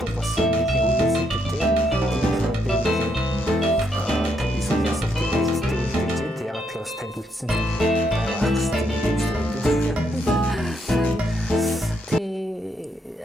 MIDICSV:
0, 0, Header, 1, 6, 480
1, 0, Start_track
1, 0, Key_signature, 0, "minor"
1, 0, Tempo, 309119
1, 101, Time_signature, 4, 2, 24, 8
1, 11627, Key_signature, 0, "minor"
1, 18915, End_track
2, 0, Start_track
2, 0, Title_t, "Clean electric guitar"
2, 0, Program_c, 0, 27
2, 349, Note_on_c, 0, 74, 92
2, 568, Note_off_c, 0, 74, 0
2, 575, Note_on_c, 0, 76, 106
2, 1054, Note_off_c, 0, 76, 0
2, 1072, Note_on_c, 0, 76, 99
2, 1777, Note_off_c, 0, 76, 0
2, 1783, Note_on_c, 0, 72, 86
2, 1860, Note_off_c, 0, 72, 0
2, 2023, Note_on_c, 0, 74, 89
2, 2101, Note_off_c, 0, 74, 0
2, 2256, Note_on_c, 0, 74, 83
2, 2333, Note_off_c, 0, 74, 0
2, 2488, Note_on_c, 0, 76, 94
2, 2941, Note_off_c, 0, 76, 0
2, 2971, Note_on_c, 0, 74, 86
2, 3049, Note_off_c, 0, 74, 0
2, 3226, Note_on_c, 0, 71, 77
2, 3704, Note_off_c, 0, 71, 0
2, 4179, Note_on_c, 0, 76, 92
2, 4257, Note_off_c, 0, 76, 0
2, 4427, Note_on_c, 0, 72, 91
2, 4866, Note_off_c, 0, 72, 0
2, 4884, Note_on_c, 0, 72, 91
2, 5563, Note_off_c, 0, 72, 0
2, 5622, Note_on_c, 0, 76, 90
2, 5846, Note_off_c, 0, 76, 0
2, 6087, Note_on_c, 0, 74, 89
2, 6164, Note_off_c, 0, 74, 0
2, 6321, Note_on_c, 0, 71, 91
2, 6789, Note_off_c, 0, 71, 0
2, 6808, Note_on_c, 0, 71, 84
2, 7486, Note_off_c, 0, 71, 0
2, 7525, Note_on_c, 0, 74, 83
2, 7758, Note_off_c, 0, 74, 0
2, 8009, Note_on_c, 0, 72, 90
2, 8687, Note_off_c, 0, 72, 0
2, 8725, Note_on_c, 0, 69, 81
2, 9405, Note_off_c, 0, 69, 0
2, 9442, Note_on_c, 0, 69, 82
2, 10123, Note_off_c, 0, 69, 0
2, 10166, Note_on_c, 0, 72, 83
2, 10622, Note_off_c, 0, 72, 0
2, 10658, Note_on_c, 0, 72, 75
2, 11332, Note_off_c, 0, 72, 0
2, 11635, Note_on_c, 0, 69, 74
2, 11644, Note_on_c, 0, 72, 87
2, 12079, Note_off_c, 0, 69, 0
2, 12079, Note_off_c, 0, 72, 0
2, 12112, Note_on_c, 0, 72, 78
2, 12118, Note_on_c, 0, 76, 102
2, 12556, Note_off_c, 0, 76, 0
2, 12557, Note_off_c, 0, 72, 0
2, 12596, Note_on_c, 0, 69, 76
2, 12607, Note_on_c, 0, 74, 83
2, 12816, Note_off_c, 0, 69, 0
2, 12819, Note_off_c, 0, 74, 0
2, 12845, Note_on_c, 0, 69, 74
2, 12857, Note_on_c, 0, 72, 91
2, 12922, Note_off_c, 0, 69, 0
2, 12934, Note_off_c, 0, 72, 0
2, 13089, Note_on_c, 0, 64, 71
2, 13099, Note_on_c, 0, 71, 88
2, 13525, Note_off_c, 0, 64, 0
2, 13530, Note_off_c, 0, 71, 0
2, 13563, Note_on_c, 0, 65, 75
2, 13575, Note_on_c, 0, 69, 89
2, 13640, Note_off_c, 0, 65, 0
2, 13653, Note_off_c, 0, 69, 0
2, 13802, Note_on_c, 0, 65, 68
2, 13809, Note_on_c, 0, 69, 90
2, 14241, Note_off_c, 0, 65, 0
2, 14264, Note_off_c, 0, 69, 0
2, 14281, Note_on_c, 0, 69, 64
2, 14289, Note_on_c, 0, 72, 69
2, 15172, Note_off_c, 0, 69, 0
2, 15173, Note_off_c, 0, 72, 0
2, 18915, End_track
3, 0, Start_track
3, 0, Title_t, "Nylon-string guitar"
3, 0, Program_c, 1, 24
3, 577, Note_on_c, 1, 60, 72
3, 586, Note_on_c, 1, 64, 64
3, 592, Note_on_c, 1, 69, 79
3, 915, Note_off_c, 1, 60, 0
3, 920, Note_off_c, 1, 64, 0
3, 920, Note_off_c, 1, 69, 0
3, 1537, Note_on_c, 1, 60, 68
3, 1544, Note_on_c, 1, 64, 66
3, 1553, Note_on_c, 1, 69, 78
3, 1875, Note_off_c, 1, 60, 0
3, 1879, Note_off_c, 1, 64, 0
3, 1883, Note_off_c, 1, 69, 0
3, 2495, Note_on_c, 1, 59, 71
3, 2501, Note_on_c, 1, 62, 64
3, 2510, Note_on_c, 1, 67, 77
3, 2834, Note_off_c, 1, 59, 0
3, 2838, Note_off_c, 1, 62, 0
3, 2842, Note_off_c, 1, 67, 0
3, 3456, Note_on_c, 1, 59, 64
3, 3464, Note_on_c, 1, 62, 61
3, 3471, Note_on_c, 1, 67, 79
3, 3795, Note_off_c, 1, 59, 0
3, 3799, Note_off_c, 1, 62, 0
3, 3801, Note_off_c, 1, 67, 0
3, 4420, Note_on_c, 1, 60, 67
3, 4426, Note_on_c, 1, 64, 61
3, 4429, Note_on_c, 1, 69, 75
3, 4758, Note_off_c, 1, 60, 0
3, 4760, Note_off_c, 1, 64, 0
3, 4762, Note_off_c, 1, 69, 0
3, 5377, Note_on_c, 1, 60, 68
3, 5382, Note_on_c, 1, 64, 64
3, 5391, Note_on_c, 1, 69, 76
3, 5717, Note_off_c, 1, 60, 0
3, 5718, Note_off_c, 1, 64, 0
3, 5723, Note_off_c, 1, 69, 0
3, 6330, Note_on_c, 1, 59, 72
3, 6339, Note_on_c, 1, 62, 61
3, 6347, Note_on_c, 1, 67, 78
3, 6673, Note_off_c, 1, 59, 0
3, 6678, Note_off_c, 1, 62, 0
3, 6682, Note_off_c, 1, 67, 0
3, 7292, Note_on_c, 1, 59, 74
3, 7302, Note_on_c, 1, 62, 66
3, 7305, Note_on_c, 1, 67, 77
3, 7635, Note_off_c, 1, 59, 0
3, 7638, Note_off_c, 1, 62, 0
3, 7641, Note_off_c, 1, 67, 0
3, 8259, Note_on_c, 1, 60, 71
3, 8269, Note_on_c, 1, 69, 73
3, 8271, Note_on_c, 1, 64, 67
3, 8599, Note_off_c, 1, 60, 0
3, 8602, Note_off_c, 1, 64, 0
3, 8603, Note_off_c, 1, 69, 0
3, 9215, Note_on_c, 1, 60, 72
3, 9222, Note_on_c, 1, 64, 64
3, 9229, Note_on_c, 1, 69, 81
3, 9557, Note_off_c, 1, 60, 0
3, 9559, Note_off_c, 1, 64, 0
3, 9563, Note_off_c, 1, 69, 0
3, 12099, Note_on_c, 1, 60, 71
3, 12106, Note_on_c, 1, 64, 65
3, 12114, Note_on_c, 1, 69, 80
3, 12439, Note_off_c, 1, 60, 0
3, 12443, Note_off_c, 1, 64, 0
3, 12446, Note_off_c, 1, 69, 0
3, 13064, Note_on_c, 1, 60, 70
3, 13070, Note_on_c, 1, 64, 68
3, 13076, Note_on_c, 1, 69, 76
3, 13401, Note_off_c, 1, 60, 0
3, 13405, Note_off_c, 1, 64, 0
3, 13405, Note_off_c, 1, 69, 0
3, 14020, Note_on_c, 1, 62, 69
3, 14031, Note_on_c, 1, 65, 67
3, 14035, Note_on_c, 1, 69, 77
3, 14360, Note_off_c, 1, 62, 0
3, 14363, Note_off_c, 1, 65, 0
3, 14367, Note_off_c, 1, 69, 0
3, 14979, Note_on_c, 1, 62, 90
3, 14986, Note_on_c, 1, 65, 85
3, 14994, Note_on_c, 1, 69, 96
3, 15318, Note_off_c, 1, 62, 0
3, 15322, Note_off_c, 1, 65, 0
3, 15326, Note_off_c, 1, 69, 0
3, 15935, Note_on_c, 1, 59, 88
3, 15941, Note_on_c, 1, 64, 78
3, 15948, Note_on_c, 1, 68, 93
3, 16276, Note_off_c, 1, 59, 0
3, 16279, Note_off_c, 1, 64, 0
3, 16282, Note_off_c, 1, 68, 0
3, 16899, Note_on_c, 1, 59, 89
3, 16908, Note_on_c, 1, 64, 80
3, 16911, Note_on_c, 1, 71, 97
3, 17238, Note_off_c, 1, 59, 0
3, 17243, Note_off_c, 1, 64, 0
3, 17243, Note_off_c, 1, 71, 0
3, 17852, Note_on_c, 1, 60, 85
3, 17861, Note_on_c, 1, 64, 76
3, 17869, Note_on_c, 1, 69, 90
3, 18194, Note_off_c, 1, 60, 0
3, 18198, Note_off_c, 1, 64, 0
3, 18202, Note_off_c, 1, 69, 0
3, 18817, Note_on_c, 1, 60, 85
3, 18825, Note_on_c, 1, 64, 78
3, 18834, Note_on_c, 1, 69, 98
3, 18915, Note_off_c, 1, 60, 0
3, 18915, Note_off_c, 1, 64, 0
3, 18915, Note_off_c, 1, 69, 0
3, 18915, End_track
4, 0, Start_track
4, 0, Title_t, "Tenor saxophone"
4, 0, Program_c, 2, 66
4, 2980, Note_on_c, 2, 55, 75
4, 3227, Note_on_c, 2, 50, 66
4, 3228, Note_off_c, 2, 55, 0
4, 3705, Note_off_c, 2, 50, 0
4, 4174, Note_on_c, 2, 55, 79
4, 4284, Note_off_c, 2, 55, 0
4, 4422, Note_on_c, 2, 52, 80
4, 4869, Note_off_c, 2, 52, 0
4, 4902, Note_on_c, 2, 52, 81
4, 5572, Note_off_c, 2, 52, 0
4, 5614, Note_on_c, 2, 55, 80
4, 5841, Note_off_c, 2, 55, 0
4, 6099, Note_on_c, 2, 53, 73
4, 6337, Note_on_c, 2, 50, 79
4, 6348, Note_off_c, 2, 53, 0
4, 6788, Note_off_c, 2, 50, 0
4, 6797, Note_on_c, 2, 50, 81
4, 7480, Note_off_c, 2, 50, 0
4, 7531, Note_on_c, 2, 53, 76
4, 7761, Note_off_c, 2, 53, 0
4, 7999, Note_on_c, 2, 52, 81
4, 8681, Note_off_c, 2, 52, 0
4, 8725, Note_on_c, 2, 48, 74
4, 9405, Note_off_c, 2, 48, 0
4, 9451, Note_on_c, 2, 48, 71
4, 10128, Note_off_c, 2, 48, 0
4, 11626, Note_on_c, 2, 52, 85
4, 12073, Note_off_c, 2, 52, 0
4, 12113, Note_on_c, 2, 57, 91
4, 12557, Note_off_c, 2, 57, 0
4, 12596, Note_on_c, 2, 57, 85
4, 12815, Note_off_c, 2, 57, 0
4, 12836, Note_on_c, 2, 52, 80
4, 12942, Note_off_c, 2, 52, 0
4, 13091, Note_on_c, 2, 52, 80
4, 13526, Note_off_c, 2, 52, 0
4, 13566, Note_on_c, 2, 50, 74
4, 13670, Note_off_c, 2, 50, 0
4, 13804, Note_on_c, 2, 50, 72
4, 14242, Note_off_c, 2, 50, 0
4, 14291, Note_on_c, 2, 53, 75
4, 15176, Note_off_c, 2, 53, 0
4, 18915, End_track
5, 0, Start_track
5, 0, Title_t, "Fingered electric bass"
5, 0, Program_c, 3, 33
5, 102, Note_on_c, 3, 33, 86
5, 486, Note_off_c, 3, 33, 0
5, 590, Note_on_c, 3, 40, 85
5, 970, Note_off_c, 3, 40, 0
5, 1062, Note_on_c, 3, 36, 87
5, 1446, Note_off_c, 3, 36, 0
5, 1549, Note_on_c, 3, 40, 90
5, 1930, Note_off_c, 3, 40, 0
5, 2027, Note_on_c, 3, 31, 93
5, 2409, Note_off_c, 3, 31, 0
5, 2509, Note_on_c, 3, 38, 84
5, 2890, Note_off_c, 3, 38, 0
5, 2984, Note_on_c, 3, 35, 89
5, 3367, Note_off_c, 3, 35, 0
5, 3465, Note_on_c, 3, 35, 78
5, 3680, Note_off_c, 3, 35, 0
5, 3704, Note_on_c, 3, 33, 81
5, 3919, Note_off_c, 3, 33, 0
5, 3937, Note_on_c, 3, 33, 87
5, 4323, Note_off_c, 3, 33, 0
5, 4420, Note_on_c, 3, 40, 87
5, 4805, Note_off_c, 3, 40, 0
5, 4899, Note_on_c, 3, 36, 90
5, 5285, Note_off_c, 3, 36, 0
5, 5386, Note_on_c, 3, 40, 93
5, 5769, Note_off_c, 3, 40, 0
5, 5864, Note_on_c, 3, 31, 92
5, 6248, Note_off_c, 3, 31, 0
5, 6354, Note_on_c, 3, 38, 85
5, 6734, Note_off_c, 3, 38, 0
5, 6823, Note_on_c, 3, 35, 89
5, 7208, Note_off_c, 3, 35, 0
5, 7308, Note_on_c, 3, 38, 89
5, 7691, Note_off_c, 3, 38, 0
5, 7782, Note_on_c, 3, 33, 92
5, 8167, Note_off_c, 3, 33, 0
5, 8256, Note_on_c, 3, 40, 93
5, 8644, Note_off_c, 3, 40, 0
5, 8748, Note_on_c, 3, 36, 94
5, 9131, Note_off_c, 3, 36, 0
5, 9221, Note_on_c, 3, 40, 91
5, 9607, Note_off_c, 3, 40, 0
5, 11629, Note_on_c, 3, 33, 92
5, 12012, Note_off_c, 3, 33, 0
5, 12108, Note_on_c, 3, 40, 90
5, 12491, Note_off_c, 3, 40, 0
5, 12590, Note_on_c, 3, 33, 88
5, 12780, Note_off_c, 3, 33, 0
5, 13066, Note_on_c, 3, 36, 94
5, 13450, Note_off_c, 3, 36, 0
5, 13548, Note_on_c, 3, 38, 91
5, 13931, Note_off_c, 3, 38, 0
5, 14030, Note_on_c, 3, 33, 91
5, 14412, Note_off_c, 3, 33, 0
5, 14511, Note_on_c, 3, 38, 92
5, 14701, Note_off_c, 3, 38, 0
5, 14995, Note_on_c, 3, 33, 93
5, 15375, Note_off_c, 3, 33, 0
5, 15478, Note_on_c, 3, 40, 98
5, 15857, Note_off_c, 3, 40, 0
5, 15955, Note_on_c, 3, 35, 97
5, 16335, Note_off_c, 3, 35, 0
5, 16426, Note_on_c, 3, 40, 94
5, 16618, Note_off_c, 3, 40, 0
5, 16905, Note_on_c, 3, 35, 100
5, 17288, Note_off_c, 3, 35, 0
5, 17379, Note_on_c, 3, 33, 98
5, 17765, Note_off_c, 3, 33, 0
5, 17857, Note_on_c, 3, 40, 97
5, 18243, Note_off_c, 3, 40, 0
5, 18345, Note_on_c, 3, 33, 92
5, 18536, Note_off_c, 3, 33, 0
5, 18826, Note_on_c, 3, 40, 90
5, 18915, Note_off_c, 3, 40, 0
5, 18915, End_track
6, 0, Start_track
6, 0, Title_t, "Drums"
6, 99, Note_on_c, 9, 74, 71
6, 107, Note_on_c, 9, 65, 67
6, 254, Note_off_c, 9, 74, 0
6, 262, Note_off_c, 9, 65, 0
6, 574, Note_on_c, 9, 63, 76
6, 579, Note_on_c, 9, 73, 76
6, 586, Note_on_c, 9, 65, 62
6, 730, Note_off_c, 9, 63, 0
6, 734, Note_off_c, 9, 73, 0
6, 741, Note_off_c, 9, 65, 0
6, 821, Note_on_c, 9, 73, 63
6, 824, Note_on_c, 9, 65, 70
6, 977, Note_off_c, 9, 73, 0
6, 979, Note_off_c, 9, 65, 0
6, 1059, Note_on_c, 9, 65, 62
6, 1064, Note_on_c, 9, 74, 68
6, 1214, Note_off_c, 9, 65, 0
6, 1220, Note_off_c, 9, 74, 0
6, 1299, Note_on_c, 9, 63, 67
6, 1455, Note_off_c, 9, 63, 0
6, 1537, Note_on_c, 9, 63, 78
6, 1542, Note_on_c, 9, 65, 67
6, 1546, Note_on_c, 9, 73, 64
6, 1692, Note_off_c, 9, 63, 0
6, 1697, Note_off_c, 9, 65, 0
6, 1701, Note_off_c, 9, 73, 0
6, 1786, Note_on_c, 9, 65, 72
6, 1786, Note_on_c, 9, 73, 65
6, 1941, Note_off_c, 9, 65, 0
6, 1941, Note_off_c, 9, 73, 0
6, 2026, Note_on_c, 9, 74, 71
6, 2030, Note_on_c, 9, 65, 70
6, 2182, Note_off_c, 9, 74, 0
6, 2185, Note_off_c, 9, 65, 0
6, 2261, Note_on_c, 9, 64, 70
6, 2417, Note_off_c, 9, 64, 0
6, 2490, Note_on_c, 9, 63, 78
6, 2504, Note_on_c, 9, 73, 72
6, 2507, Note_on_c, 9, 65, 63
6, 2645, Note_off_c, 9, 63, 0
6, 2659, Note_off_c, 9, 73, 0
6, 2663, Note_off_c, 9, 65, 0
6, 2741, Note_on_c, 9, 65, 69
6, 2750, Note_on_c, 9, 73, 63
6, 2896, Note_off_c, 9, 65, 0
6, 2905, Note_off_c, 9, 73, 0
6, 2981, Note_on_c, 9, 65, 64
6, 2992, Note_on_c, 9, 74, 66
6, 3136, Note_off_c, 9, 65, 0
6, 3136, Note_on_c, 9, 65, 90
6, 3148, Note_off_c, 9, 74, 0
6, 3291, Note_off_c, 9, 65, 0
6, 3293, Note_on_c, 9, 66, 68
6, 3448, Note_off_c, 9, 66, 0
6, 3455, Note_on_c, 9, 63, 80
6, 3455, Note_on_c, 9, 64, 81
6, 3462, Note_on_c, 9, 66, 73
6, 3479, Note_on_c, 9, 73, 66
6, 3610, Note_off_c, 9, 63, 0
6, 3610, Note_off_c, 9, 64, 0
6, 3617, Note_off_c, 9, 66, 0
6, 3618, Note_on_c, 9, 66, 94
6, 3635, Note_off_c, 9, 73, 0
6, 3715, Note_on_c, 9, 73, 68
6, 3773, Note_off_c, 9, 66, 0
6, 3787, Note_on_c, 9, 66, 88
6, 3871, Note_off_c, 9, 73, 0
6, 3943, Note_off_c, 9, 66, 0
6, 3951, Note_on_c, 9, 65, 68
6, 3962, Note_on_c, 9, 74, 67
6, 4107, Note_off_c, 9, 65, 0
6, 4118, Note_off_c, 9, 74, 0
6, 4417, Note_on_c, 9, 63, 77
6, 4425, Note_on_c, 9, 73, 72
6, 4434, Note_on_c, 9, 65, 65
6, 4572, Note_off_c, 9, 63, 0
6, 4581, Note_off_c, 9, 73, 0
6, 4590, Note_off_c, 9, 65, 0
6, 4659, Note_on_c, 9, 73, 66
6, 4679, Note_on_c, 9, 65, 68
6, 4814, Note_off_c, 9, 73, 0
6, 4834, Note_off_c, 9, 65, 0
6, 4901, Note_on_c, 9, 74, 69
6, 4924, Note_on_c, 9, 65, 62
6, 5056, Note_off_c, 9, 74, 0
6, 5079, Note_off_c, 9, 65, 0
6, 5143, Note_on_c, 9, 63, 71
6, 5299, Note_off_c, 9, 63, 0
6, 5384, Note_on_c, 9, 73, 66
6, 5385, Note_on_c, 9, 63, 79
6, 5399, Note_on_c, 9, 65, 67
6, 5540, Note_off_c, 9, 73, 0
6, 5541, Note_off_c, 9, 63, 0
6, 5554, Note_off_c, 9, 65, 0
6, 5624, Note_on_c, 9, 73, 67
6, 5642, Note_on_c, 9, 65, 73
6, 5779, Note_off_c, 9, 73, 0
6, 5798, Note_off_c, 9, 65, 0
6, 5864, Note_on_c, 9, 74, 66
6, 5890, Note_on_c, 9, 65, 69
6, 6020, Note_off_c, 9, 74, 0
6, 6045, Note_off_c, 9, 65, 0
6, 6342, Note_on_c, 9, 73, 72
6, 6344, Note_on_c, 9, 63, 78
6, 6357, Note_on_c, 9, 65, 68
6, 6498, Note_off_c, 9, 73, 0
6, 6499, Note_off_c, 9, 63, 0
6, 6512, Note_off_c, 9, 65, 0
6, 6586, Note_on_c, 9, 73, 69
6, 6602, Note_on_c, 9, 65, 65
6, 6741, Note_off_c, 9, 73, 0
6, 6757, Note_off_c, 9, 65, 0
6, 6822, Note_on_c, 9, 74, 68
6, 6834, Note_on_c, 9, 65, 61
6, 6978, Note_off_c, 9, 74, 0
6, 6989, Note_off_c, 9, 65, 0
6, 7066, Note_on_c, 9, 63, 73
6, 7222, Note_off_c, 9, 63, 0
6, 7302, Note_on_c, 9, 63, 80
6, 7302, Note_on_c, 9, 64, 85
6, 7303, Note_on_c, 9, 73, 70
6, 7310, Note_on_c, 9, 65, 65
6, 7310, Note_on_c, 9, 66, 71
6, 7457, Note_off_c, 9, 63, 0
6, 7457, Note_off_c, 9, 64, 0
6, 7458, Note_off_c, 9, 73, 0
6, 7465, Note_off_c, 9, 65, 0
6, 7465, Note_off_c, 9, 66, 0
6, 7543, Note_on_c, 9, 73, 68
6, 7552, Note_on_c, 9, 65, 72
6, 7698, Note_off_c, 9, 73, 0
6, 7708, Note_off_c, 9, 65, 0
6, 7793, Note_on_c, 9, 74, 69
6, 7795, Note_on_c, 9, 65, 72
6, 7948, Note_off_c, 9, 74, 0
6, 7950, Note_off_c, 9, 65, 0
6, 8256, Note_on_c, 9, 63, 79
6, 8268, Note_on_c, 9, 73, 69
6, 8273, Note_on_c, 9, 65, 64
6, 8411, Note_off_c, 9, 63, 0
6, 8423, Note_off_c, 9, 73, 0
6, 8429, Note_off_c, 9, 65, 0
6, 8506, Note_on_c, 9, 73, 66
6, 8514, Note_on_c, 9, 65, 66
6, 8661, Note_off_c, 9, 73, 0
6, 8670, Note_off_c, 9, 65, 0
6, 8746, Note_on_c, 9, 74, 68
6, 8750, Note_on_c, 9, 65, 64
6, 8902, Note_off_c, 9, 74, 0
6, 8905, Note_off_c, 9, 65, 0
6, 9222, Note_on_c, 9, 63, 81
6, 9225, Note_on_c, 9, 73, 65
6, 9227, Note_on_c, 9, 65, 66
6, 9227, Note_on_c, 9, 66, 69
6, 9377, Note_off_c, 9, 63, 0
6, 9380, Note_off_c, 9, 73, 0
6, 9382, Note_off_c, 9, 65, 0
6, 9382, Note_off_c, 9, 66, 0
6, 9464, Note_on_c, 9, 73, 67
6, 9467, Note_on_c, 9, 65, 74
6, 9619, Note_off_c, 9, 73, 0
6, 9622, Note_off_c, 9, 65, 0
6, 11624, Note_on_c, 9, 74, 70
6, 11629, Note_on_c, 9, 56, 100
6, 11780, Note_off_c, 9, 74, 0
6, 11784, Note_off_c, 9, 56, 0
6, 12108, Note_on_c, 9, 63, 81
6, 12112, Note_on_c, 9, 73, 79
6, 12263, Note_off_c, 9, 63, 0
6, 12268, Note_off_c, 9, 73, 0
6, 12351, Note_on_c, 9, 73, 63
6, 12506, Note_off_c, 9, 73, 0
6, 12588, Note_on_c, 9, 74, 74
6, 12598, Note_on_c, 9, 56, 75
6, 12743, Note_off_c, 9, 74, 0
6, 12753, Note_off_c, 9, 56, 0
6, 12825, Note_on_c, 9, 63, 74
6, 12980, Note_off_c, 9, 63, 0
6, 13058, Note_on_c, 9, 73, 67
6, 13061, Note_on_c, 9, 63, 84
6, 13213, Note_off_c, 9, 73, 0
6, 13217, Note_off_c, 9, 63, 0
6, 13300, Note_on_c, 9, 73, 70
6, 13456, Note_off_c, 9, 73, 0
6, 13538, Note_on_c, 9, 74, 73
6, 13550, Note_on_c, 9, 56, 108
6, 13693, Note_off_c, 9, 74, 0
6, 13705, Note_off_c, 9, 56, 0
6, 14021, Note_on_c, 9, 63, 83
6, 14022, Note_on_c, 9, 73, 77
6, 14176, Note_off_c, 9, 63, 0
6, 14177, Note_off_c, 9, 73, 0
6, 14267, Note_on_c, 9, 73, 69
6, 14422, Note_off_c, 9, 73, 0
6, 14508, Note_on_c, 9, 74, 73
6, 14515, Note_on_c, 9, 56, 79
6, 14663, Note_off_c, 9, 74, 0
6, 14671, Note_off_c, 9, 56, 0
6, 14737, Note_on_c, 9, 63, 77
6, 14892, Note_off_c, 9, 63, 0
6, 14981, Note_on_c, 9, 63, 81
6, 14981, Note_on_c, 9, 64, 86
6, 14990, Note_on_c, 9, 73, 73
6, 15136, Note_off_c, 9, 63, 0
6, 15136, Note_off_c, 9, 64, 0
6, 15145, Note_off_c, 9, 73, 0
6, 15225, Note_on_c, 9, 73, 76
6, 15380, Note_off_c, 9, 73, 0
6, 15469, Note_on_c, 9, 56, 104
6, 15470, Note_on_c, 9, 74, 75
6, 15624, Note_off_c, 9, 56, 0
6, 15625, Note_off_c, 9, 74, 0
6, 15943, Note_on_c, 9, 63, 86
6, 15950, Note_on_c, 9, 73, 73
6, 16098, Note_off_c, 9, 63, 0
6, 16105, Note_off_c, 9, 73, 0
6, 16194, Note_on_c, 9, 73, 69
6, 16350, Note_off_c, 9, 73, 0
6, 16429, Note_on_c, 9, 56, 75
6, 16430, Note_on_c, 9, 74, 70
6, 16584, Note_off_c, 9, 56, 0
6, 16585, Note_off_c, 9, 74, 0
6, 16904, Note_on_c, 9, 63, 85
6, 16907, Note_on_c, 9, 73, 66
6, 17059, Note_off_c, 9, 63, 0
6, 17062, Note_off_c, 9, 73, 0
6, 17142, Note_on_c, 9, 73, 73
6, 17298, Note_off_c, 9, 73, 0
6, 17381, Note_on_c, 9, 56, 107
6, 17382, Note_on_c, 9, 74, 72
6, 17537, Note_off_c, 9, 56, 0
6, 17537, Note_off_c, 9, 74, 0
6, 17853, Note_on_c, 9, 73, 80
6, 17860, Note_on_c, 9, 63, 86
6, 18009, Note_off_c, 9, 73, 0
6, 18015, Note_off_c, 9, 63, 0
6, 18103, Note_on_c, 9, 73, 67
6, 18259, Note_off_c, 9, 73, 0
6, 18347, Note_on_c, 9, 74, 69
6, 18355, Note_on_c, 9, 56, 77
6, 18502, Note_off_c, 9, 74, 0
6, 18510, Note_off_c, 9, 56, 0
6, 18818, Note_on_c, 9, 63, 84
6, 18818, Note_on_c, 9, 64, 84
6, 18819, Note_on_c, 9, 73, 72
6, 18830, Note_on_c, 9, 66, 68
6, 18915, Note_off_c, 9, 63, 0
6, 18915, Note_off_c, 9, 64, 0
6, 18915, Note_off_c, 9, 66, 0
6, 18915, Note_off_c, 9, 73, 0
6, 18915, End_track
0, 0, End_of_file